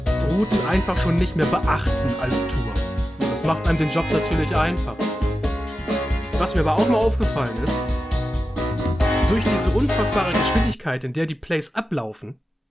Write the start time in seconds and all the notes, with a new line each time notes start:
0.06 B1 F#3 B3 D#4 F#4 B4 D#5, kick, closed hi-hat, tambourine
0.18 snare, closed hi-hat
0.30 closed hi-hat, tambourine
0.40 B1, closed hi-hat
0.51 B2 B3 D#4 F#4 B4 D#5, snare, closed hi-hat, tambourine
0.73 F#1, kick, closed hi-hat, tambourine
0.96 B2 B3 D#4 F#4 D#5, kick, closed hi-hat, tambourine
1.18 F#1, kick, closed hi-hat, tambourine
1.41 B3 D#4 F#4 B4 D#5, snare, closed hi-hat, tambourine
1.63 G1 D#4 F#4 B4, kick, closed hi-hat, tambourine
1.85 F#1 F#3 A#3 C#4 F#4 A#4 C#5, kick, closed hi-hat, tambourine
1.97 closed hi-hat
2.08 closed hi-hat, tambourine
2.19 F#1, closed hi-hat
2.30 A#3 C#4 F#4 A#4 C#5, snare, closed hi-hat, tambourine
2.53 A#1, kick, snare, closed hi-hat, tambourine
2.74 F#2 A#3 C#4 F#4 C#5, kick, closed hi-hat, tambourine
2.97 C#2, kick, closed hi-hat, tambourine
3.20 A#3 C#4 F#4 G#4 A#4, snare, closed hi-hat, tambourine
3.41 G#1 D#3 G#3 C4 D#4 G#4 C5, closed hi-hat, tambourine
3.64 kick, closed hi-hat, tambourine
3.77 snare, closed hi-hat
3.88 closed hi-hat, tambourine
4.00 G#1
4.09 G#3 C4 D#4 G#4 C5 D#5, snare, closed hi-hat, tambourine
4.32 G#1, kick, closed hi-hat, tambourine
4.46 snare
4.54 G#2 G#3 C4 D#4 C5, kick, closed hi-hat, tambourine
4.77 D#2, kick, closed hi-hat, tambourine
4.99 G#3 C4 D#4 G#4 C5, snare, closed hi-hat, tambourine
5.21 G#1 D#4 G#4 C5, kick, closed hi-hat, tambourine
5.43 C#2 C#3 G#3 C#4 F4 C#5, kick, closed hi-hat, tambourine
5.56 closed hi-hat
5.67 closed hi-hat, tambourine
5.78 C#2, closed hi-hat
5.88 G#3 C#4 F4 G#4 C#5, snare, closed hi-hat, tambourine
6.10 F2, kick, closed hi-hat, tambourine
6.23 snare
6.33 C#3 G#3 C#4 F4 C#5, kick, closed hi-hat, tambourine
6.55 G#1, kick, closed hi-hat, tambourine
6.77 G#3 C#4 F4 G#4 C#5, snare, closed hi-hat, tambourine
7.00 C2, closed hi-hat, tambourine
7.21 B1 D#3 B3 D#4 F#4 D#5, kick, closed hi-hat, tambourine
7.33 closed hi-hat
7.45 closed hi-hat, tambourine
7.56 B1, closed hi-hat
7.66 B3 D#4 F#4 B4 D#5, snare, closed hi-hat, tambourine
7.89 D#2, kick, snare, closed hi-hat, tambourine
8.11 B2 B3 D#4 F#4 D#5, kick, closed hi-hat, tambourine
8.34 F#1, kick, closed hi-hat, tambourine
8.56 A#1 B3 D#4 F#4 B4 D#5, snare, tambourine
8.71 mid tom
8.78 B1 D#4 F#4 B4, tambourine
8.86 floor tom
8.90 C#2
9.00 G#1 D#3 C4 D#4 F#4 G#4 D#5, kick, crash, tambourine
9.12 snare
9.22 F#1, kick, ride, tambourine
9.34 C3 G#3 F4, ride
9.45 A#1 C4 D#4 F#4 G#4 C5 D#5, snare, ride, tambourine
9.67 G#1, kick, ride, tambourine
9.79 snare, ride
9.88 C3 G#3 C4 D#4 F#4 G#4 D#5, ride, tambourine
10.10 C2 F3 C#4 F4, ride, tambourine
10.33 C2 D#3 C4 D#4 F#4 G#4 C5 D#5, snare, ride, tambourine
10.55 A1, kick, ride, tambourine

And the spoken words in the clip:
Routen einfach schon nicht mehr beachten als Tour. Hm. Das macht einem den Job natürlich einfach. Was mir aber auch mal aufgefallen ist, durch diese unfassbare Geschwindigkeit, in der die Plays ablaufen,